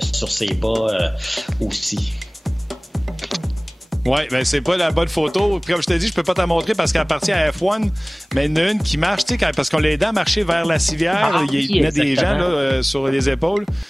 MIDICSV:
0, 0, Header, 1, 2, 480
1, 0, Start_track
1, 0, Tempo, 487805
1, 21, Time_signature, 4, 2, 24, 8
1, 13607, End_track
2, 0, Start_track
2, 0, Title_t, "Drums"
2, 21, Note_on_c, 9, 36, 120
2, 22, Note_on_c, 9, 82, 52
2, 119, Note_off_c, 9, 36, 0
2, 120, Note_off_c, 9, 82, 0
2, 150, Note_on_c, 9, 82, 27
2, 248, Note_off_c, 9, 82, 0
2, 261, Note_on_c, 9, 42, 98
2, 359, Note_off_c, 9, 42, 0
2, 390, Note_on_c, 9, 82, 38
2, 489, Note_off_c, 9, 82, 0
2, 500, Note_on_c, 9, 76, 62
2, 501, Note_on_c, 9, 36, 116
2, 501, Note_on_c, 9, 42, 37
2, 501, Note_on_c, 9, 82, 50
2, 599, Note_off_c, 9, 36, 0
2, 599, Note_off_c, 9, 42, 0
2, 599, Note_off_c, 9, 76, 0
2, 599, Note_off_c, 9, 82, 0
2, 630, Note_on_c, 9, 82, 29
2, 728, Note_off_c, 9, 82, 0
2, 740, Note_on_c, 9, 61, 56
2, 741, Note_on_c, 9, 42, 96
2, 839, Note_off_c, 9, 42, 0
2, 839, Note_off_c, 9, 61, 0
2, 869, Note_on_c, 9, 82, 40
2, 968, Note_off_c, 9, 82, 0
2, 980, Note_on_c, 9, 82, 51
2, 981, Note_on_c, 9, 36, 120
2, 1078, Note_off_c, 9, 82, 0
2, 1079, Note_off_c, 9, 36, 0
2, 1220, Note_on_c, 9, 42, 92
2, 1318, Note_off_c, 9, 42, 0
2, 1349, Note_on_c, 9, 82, 39
2, 1350, Note_on_c, 9, 61, 54
2, 1350, Note_on_c, 9, 76, 62
2, 1447, Note_off_c, 9, 82, 0
2, 1448, Note_off_c, 9, 61, 0
2, 1448, Note_off_c, 9, 76, 0
2, 1460, Note_on_c, 9, 42, 38
2, 1460, Note_on_c, 9, 82, 51
2, 1461, Note_on_c, 9, 36, 124
2, 1559, Note_off_c, 9, 36, 0
2, 1559, Note_off_c, 9, 42, 0
2, 1559, Note_off_c, 9, 82, 0
2, 1589, Note_on_c, 9, 82, 27
2, 1687, Note_off_c, 9, 82, 0
2, 1700, Note_on_c, 9, 42, 96
2, 1799, Note_off_c, 9, 42, 0
2, 1829, Note_on_c, 9, 82, 41
2, 1928, Note_off_c, 9, 82, 0
2, 1940, Note_on_c, 9, 36, 118
2, 1940, Note_on_c, 9, 82, 51
2, 2039, Note_off_c, 9, 36, 0
2, 2039, Note_off_c, 9, 82, 0
2, 2069, Note_on_c, 9, 82, 26
2, 2167, Note_off_c, 9, 82, 0
2, 2180, Note_on_c, 9, 42, 91
2, 2181, Note_on_c, 9, 76, 61
2, 2278, Note_off_c, 9, 42, 0
2, 2279, Note_off_c, 9, 76, 0
2, 2309, Note_on_c, 9, 82, 40
2, 2407, Note_off_c, 9, 82, 0
2, 2420, Note_on_c, 9, 42, 36
2, 2420, Note_on_c, 9, 82, 49
2, 2421, Note_on_c, 9, 36, 117
2, 2518, Note_off_c, 9, 42, 0
2, 2518, Note_off_c, 9, 82, 0
2, 2519, Note_off_c, 9, 36, 0
2, 2549, Note_on_c, 9, 82, 28
2, 2647, Note_off_c, 9, 82, 0
2, 2660, Note_on_c, 9, 42, 95
2, 2661, Note_on_c, 9, 61, 56
2, 2758, Note_off_c, 9, 42, 0
2, 2759, Note_off_c, 9, 61, 0
2, 2789, Note_on_c, 9, 82, 38
2, 2887, Note_off_c, 9, 82, 0
2, 2900, Note_on_c, 9, 36, 121
2, 2900, Note_on_c, 9, 82, 51
2, 2998, Note_off_c, 9, 82, 0
2, 2999, Note_off_c, 9, 36, 0
2, 3029, Note_on_c, 9, 47, 76
2, 3029, Note_on_c, 9, 61, 55
2, 3029, Note_on_c, 9, 76, 60
2, 3128, Note_off_c, 9, 47, 0
2, 3128, Note_off_c, 9, 61, 0
2, 3128, Note_off_c, 9, 76, 0
2, 3140, Note_on_c, 9, 42, 93
2, 3238, Note_off_c, 9, 42, 0
2, 3269, Note_on_c, 9, 47, 87
2, 3269, Note_on_c, 9, 61, 55
2, 3269, Note_on_c, 9, 82, 36
2, 3367, Note_off_c, 9, 82, 0
2, 3368, Note_off_c, 9, 47, 0
2, 3368, Note_off_c, 9, 61, 0
2, 3380, Note_on_c, 9, 36, 122
2, 3380, Note_on_c, 9, 42, 38
2, 3380, Note_on_c, 9, 82, 50
2, 3479, Note_off_c, 9, 36, 0
2, 3479, Note_off_c, 9, 42, 0
2, 3479, Note_off_c, 9, 82, 0
2, 3509, Note_on_c, 9, 82, 28
2, 3607, Note_off_c, 9, 82, 0
2, 3619, Note_on_c, 9, 42, 94
2, 3718, Note_off_c, 9, 42, 0
2, 3749, Note_on_c, 9, 82, 38
2, 3847, Note_off_c, 9, 82, 0
2, 3860, Note_on_c, 9, 82, 49
2, 3861, Note_on_c, 9, 36, 110
2, 3958, Note_off_c, 9, 82, 0
2, 3959, Note_off_c, 9, 36, 0
2, 3988, Note_on_c, 9, 82, 27
2, 3989, Note_on_c, 9, 76, 59
2, 4087, Note_off_c, 9, 82, 0
2, 4088, Note_off_c, 9, 76, 0
2, 4099, Note_on_c, 9, 42, 90
2, 4198, Note_off_c, 9, 42, 0
2, 4229, Note_on_c, 9, 82, 39
2, 4327, Note_off_c, 9, 82, 0
2, 4341, Note_on_c, 9, 26, 88
2, 4341, Note_on_c, 9, 36, 112
2, 4341, Note_on_c, 9, 42, 36
2, 4341, Note_on_c, 9, 82, 49
2, 4439, Note_off_c, 9, 26, 0
2, 4439, Note_off_c, 9, 36, 0
2, 4439, Note_off_c, 9, 42, 0
2, 4439, Note_off_c, 9, 82, 0
2, 4469, Note_on_c, 9, 82, 28
2, 4567, Note_off_c, 9, 82, 0
2, 4580, Note_on_c, 9, 42, 96
2, 4581, Note_on_c, 9, 61, 53
2, 4679, Note_off_c, 9, 42, 0
2, 4679, Note_off_c, 9, 61, 0
2, 4710, Note_on_c, 9, 82, 39
2, 4809, Note_off_c, 9, 82, 0
2, 4821, Note_on_c, 9, 36, 117
2, 4821, Note_on_c, 9, 76, 61
2, 4821, Note_on_c, 9, 82, 50
2, 4919, Note_off_c, 9, 36, 0
2, 4919, Note_off_c, 9, 76, 0
2, 4920, Note_off_c, 9, 82, 0
2, 5061, Note_on_c, 9, 42, 90
2, 5159, Note_off_c, 9, 42, 0
2, 5190, Note_on_c, 9, 61, 54
2, 5190, Note_on_c, 9, 82, 38
2, 5288, Note_off_c, 9, 61, 0
2, 5288, Note_off_c, 9, 82, 0
2, 5301, Note_on_c, 9, 26, 89
2, 5301, Note_on_c, 9, 36, 121
2, 5301, Note_on_c, 9, 42, 35
2, 5301, Note_on_c, 9, 82, 49
2, 5399, Note_off_c, 9, 26, 0
2, 5399, Note_off_c, 9, 36, 0
2, 5399, Note_off_c, 9, 42, 0
2, 5399, Note_off_c, 9, 82, 0
2, 5429, Note_on_c, 9, 82, 28
2, 5528, Note_off_c, 9, 82, 0
2, 5540, Note_on_c, 9, 42, 92
2, 5639, Note_off_c, 9, 42, 0
2, 5669, Note_on_c, 9, 76, 61
2, 5669, Note_on_c, 9, 82, 39
2, 5768, Note_off_c, 9, 76, 0
2, 5768, Note_off_c, 9, 82, 0
2, 5781, Note_on_c, 9, 36, 108
2, 5781, Note_on_c, 9, 82, 51
2, 5879, Note_off_c, 9, 36, 0
2, 5879, Note_off_c, 9, 82, 0
2, 5910, Note_on_c, 9, 82, 29
2, 6008, Note_off_c, 9, 82, 0
2, 6021, Note_on_c, 9, 42, 89
2, 6119, Note_off_c, 9, 42, 0
2, 6150, Note_on_c, 9, 82, 41
2, 6248, Note_off_c, 9, 82, 0
2, 6261, Note_on_c, 9, 26, 88
2, 6261, Note_on_c, 9, 36, 110
2, 6261, Note_on_c, 9, 42, 35
2, 6261, Note_on_c, 9, 82, 52
2, 6359, Note_off_c, 9, 26, 0
2, 6359, Note_off_c, 9, 36, 0
2, 6359, Note_off_c, 9, 42, 0
2, 6359, Note_off_c, 9, 82, 0
2, 6389, Note_on_c, 9, 82, 29
2, 6488, Note_off_c, 9, 82, 0
2, 6500, Note_on_c, 9, 42, 91
2, 6500, Note_on_c, 9, 61, 52
2, 6500, Note_on_c, 9, 76, 63
2, 6598, Note_off_c, 9, 61, 0
2, 6598, Note_off_c, 9, 76, 0
2, 6599, Note_off_c, 9, 42, 0
2, 6630, Note_on_c, 9, 82, 39
2, 6728, Note_off_c, 9, 82, 0
2, 6740, Note_on_c, 9, 36, 113
2, 6741, Note_on_c, 9, 82, 53
2, 6839, Note_off_c, 9, 36, 0
2, 6839, Note_off_c, 9, 82, 0
2, 6869, Note_on_c, 9, 47, 74
2, 6869, Note_on_c, 9, 61, 55
2, 6967, Note_off_c, 9, 47, 0
2, 6967, Note_off_c, 9, 61, 0
2, 6981, Note_on_c, 9, 42, 85
2, 7079, Note_off_c, 9, 42, 0
2, 7109, Note_on_c, 9, 47, 84
2, 7109, Note_on_c, 9, 61, 52
2, 7110, Note_on_c, 9, 82, 39
2, 7207, Note_off_c, 9, 47, 0
2, 7207, Note_off_c, 9, 61, 0
2, 7209, Note_off_c, 9, 82, 0
2, 7220, Note_on_c, 9, 36, 118
2, 7222, Note_on_c, 9, 26, 88
2, 7222, Note_on_c, 9, 42, 35
2, 7222, Note_on_c, 9, 82, 52
2, 7319, Note_off_c, 9, 36, 0
2, 7320, Note_off_c, 9, 26, 0
2, 7320, Note_off_c, 9, 42, 0
2, 7320, Note_off_c, 9, 82, 0
2, 7349, Note_on_c, 9, 76, 64
2, 7350, Note_on_c, 9, 82, 29
2, 7447, Note_off_c, 9, 76, 0
2, 7448, Note_off_c, 9, 82, 0
2, 7461, Note_on_c, 9, 42, 85
2, 7559, Note_off_c, 9, 42, 0
2, 7590, Note_on_c, 9, 82, 41
2, 7688, Note_off_c, 9, 82, 0
2, 7700, Note_on_c, 9, 36, 110
2, 7702, Note_on_c, 9, 82, 55
2, 7799, Note_off_c, 9, 36, 0
2, 7800, Note_off_c, 9, 82, 0
2, 7830, Note_on_c, 9, 82, 29
2, 7929, Note_off_c, 9, 82, 0
2, 7941, Note_on_c, 9, 42, 89
2, 8039, Note_off_c, 9, 42, 0
2, 8070, Note_on_c, 9, 82, 43
2, 8169, Note_off_c, 9, 82, 0
2, 8180, Note_on_c, 9, 36, 107
2, 8180, Note_on_c, 9, 76, 67
2, 8181, Note_on_c, 9, 26, 89
2, 8181, Note_on_c, 9, 42, 35
2, 8181, Note_on_c, 9, 82, 53
2, 8278, Note_off_c, 9, 76, 0
2, 8279, Note_off_c, 9, 36, 0
2, 8280, Note_off_c, 9, 26, 0
2, 8280, Note_off_c, 9, 42, 0
2, 8280, Note_off_c, 9, 82, 0
2, 8310, Note_on_c, 9, 82, 29
2, 8409, Note_off_c, 9, 82, 0
2, 8420, Note_on_c, 9, 61, 52
2, 8421, Note_on_c, 9, 42, 93
2, 8518, Note_off_c, 9, 61, 0
2, 8520, Note_off_c, 9, 42, 0
2, 8550, Note_on_c, 9, 82, 44
2, 8648, Note_off_c, 9, 82, 0
2, 8660, Note_on_c, 9, 36, 113
2, 8661, Note_on_c, 9, 82, 56
2, 8759, Note_off_c, 9, 36, 0
2, 8760, Note_off_c, 9, 82, 0
2, 8901, Note_on_c, 9, 42, 87
2, 8999, Note_off_c, 9, 42, 0
2, 9029, Note_on_c, 9, 61, 51
2, 9029, Note_on_c, 9, 76, 64
2, 9030, Note_on_c, 9, 82, 40
2, 9128, Note_off_c, 9, 61, 0
2, 9128, Note_off_c, 9, 76, 0
2, 9128, Note_off_c, 9, 82, 0
2, 9140, Note_on_c, 9, 36, 117
2, 9141, Note_on_c, 9, 26, 93
2, 9141, Note_on_c, 9, 42, 36
2, 9141, Note_on_c, 9, 82, 54
2, 9239, Note_off_c, 9, 26, 0
2, 9239, Note_off_c, 9, 36, 0
2, 9239, Note_off_c, 9, 42, 0
2, 9239, Note_off_c, 9, 82, 0
2, 9270, Note_on_c, 9, 82, 30
2, 9369, Note_off_c, 9, 82, 0
2, 9381, Note_on_c, 9, 42, 88
2, 9480, Note_off_c, 9, 42, 0
2, 9510, Note_on_c, 9, 82, 43
2, 9609, Note_off_c, 9, 82, 0
2, 9620, Note_on_c, 9, 36, 116
2, 9622, Note_on_c, 9, 82, 55
2, 9719, Note_off_c, 9, 36, 0
2, 9720, Note_off_c, 9, 82, 0
2, 9750, Note_on_c, 9, 82, 31
2, 9849, Note_off_c, 9, 82, 0
2, 9860, Note_on_c, 9, 76, 69
2, 9861, Note_on_c, 9, 42, 88
2, 9959, Note_off_c, 9, 76, 0
2, 9960, Note_off_c, 9, 42, 0
2, 9990, Note_on_c, 9, 82, 45
2, 10088, Note_off_c, 9, 82, 0
2, 10101, Note_on_c, 9, 26, 90
2, 10101, Note_on_c, 9, 36, 111
2, 10101, Note_on_c, 9, 42, 36
2, 10101, Note_on_c, 9, 82, 55
2, 10199, Note_off_c, 9, 36, 0
2, 10200, Note_off_c, 9, 26, 0
2, 10200, Note_off_c, 9, 42, 0
2, 10200, Note_off_c, 9, 82, 0
2, 10230, Note_on_c, 9, 82, 31
2, 10329, Note_off_c, 9, 82, 0
2, 10341, Note_on_c, 9, 42, 93
2, 10341, Note_on_c, 9, 61, 52
2, 10439, Note_off_c, 9, 42, 0
2, 10439, Note_off_c, 9, 61, 0
2, 10469, Note_on_c, 9, 47, 83
2, 10471, Note_on_c, 9, 82, 44
2, 10568, Note_off_c, 9, 47, 0
2, 10569, Note_off_c, 9, 82, 0
2, 10581, Note_on_c, 9, 36, 112
2, 10582, Note_on_c, 9, 82, 57
2, 10679, Note_off_c, 9, 36, 0
2, 10680, Note_off_c, 9, 82, 0
2, 10710, Note_on_c, 9, 47, 78
2, 10710, Note_on_c, 9, 61, 55
2, 10710, Note_on_c, 9, 76, 67
2, 10711, Note_on_c, 9, 82, 30
2, 10808, Note_off_c, 9, 47, 0
2, 10808, Note_off_c, 9, 61, 0
2, 10808, Note_off_c, 9, 76, 0
2, 10809, Note_off_c, 9, 82, 0
2, 10821, Note_on_c, 9, 42, 89
2, 10920, Note_off_c, 9, 42, 0
2, 10949, Note_on_c, 9, 47, 90
2, 10949, Note_on_c, 9, 61, 54
2, 10950, Note_on_c, 9, 82, 41
2, 11047, Note_off_c, 9, 47, 0
2, 11047, Note_off_c, 9, 61, 0
2, 11049, Note_off_c, 9, 82, 0
2, 11062, Note_on_c, 9, 26, 98
2, 11062, Note_on_c, 9, 42, 37
2, 11062, Note_on_c, 9, 82, 54
2, 11160, Note_off_c, 9, 26, 0
2, 11160, Note_off_c, 9, 42, 0
2, 11160, Note_off_c, 9, 82, 0
2, 11190, Note_on_c, 9, 82, 31
2, 11288, Note_off_c, 9, 82, 0
2, 11300, Note_on_c, 9, 42, 91
2, 11300, Note_on_c, 9, 61, 67
2, 11398, Note_off_c, 9, 61, 0
2, 11399, Note_off_c, 9, 42, 0
2, 11429, Note_on_c, 9, 82, 44
2, 11528, Note_off_c, 9, 82, 0
2, 11541, Note_on_c, 9, 36, 106
2, 11639, Note_off_c, 9, 36, 0
2, 11669, Note_on_c, 9, 76, 60
2, 11768, Note_off_c, 9, 76, 0
2, 12021, Note_on_c, 9, 36, 107
2, 12119, Note_off_c, 9, 36, 0
2, 12260, Note_on_c, 9, 61, 49
2, 12359, Note_off_c, 9, 61, 0
2, 12500, Note_on_c, 9, 76, 63
2, 12501, Note_on_c, 9, 36, 106
2, 12598, Note_off_c, 9, 76, 0
2, 12599, Note_off_c, 9, 36, 0
2, 12869, Note_on_c, 9, 61, 51
2, 12967, Note_off_c, 9, 61, 0
2, 12981, Note_on_c, 9, 36, 109
2, 13079, Note_off_c, 9, 36, 0
2, 13349, Note_on_c, 9, 76, 62
2, 13447, Note_off_c, 9, 76, 0
2, 13461, Note_on_c, 9, 36, 112
2, 13559, Note_off_c, 9, 36, 0
2, 13607, End_track
0, 0, End_of_file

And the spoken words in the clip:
sur ses bas euh, aussi. Oui, mais c'est pas la bonne photo. Puis comme je te dis, je peux pas t'en montrer parce qu'elle appartient à F1, mais il y en a une qui marche, tu sais, parce qu'on l'a aidé à marcher vers la civière. Ah, il y a des gens là, euh, sur les épaules.